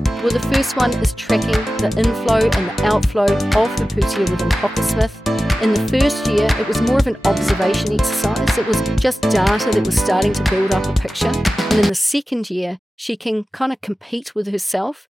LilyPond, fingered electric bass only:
\new Staff \with { instrumentName = "Fingered electric bass" } { \clef bass \time 4/4 \key a \minor \tempo 4 = 121 r8 a,,16 a,,16 r8 a,,16 a,,16 r8 a,16 a,,16 r8 a,16 a,,16 | r8 g,,16 g,,16 r8 g,,16 g,,16 r8 g,,16 g,16 r8 g,,16 g,,16 | r8 a,,16 a,,16 r8 a,,16 a,,16 r8 a,16 a,,16 r8 a,16 a,,16 | r8 d,16 d,16 r8 d,16 d,16 r8 a,,16 d,16 r8 a,,16 d,16 |
r8 a,,16 a,,16 r8 a,,16 a,,16 r8 a,16 a,,16 r8 a,16 a,,16 | r8 g,,16 g,,16 r8 g,,16 g,,16 r8 e,16 e,,16 r8 e,16 e,16 | }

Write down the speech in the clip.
Well, the first one is tracking the inflow and the outflow of her putea within Pocketsmith. In the first year, it was more of an observation exercise. It was just data that was starting to build up a picture. And in the second year, she can kind of compete with herself.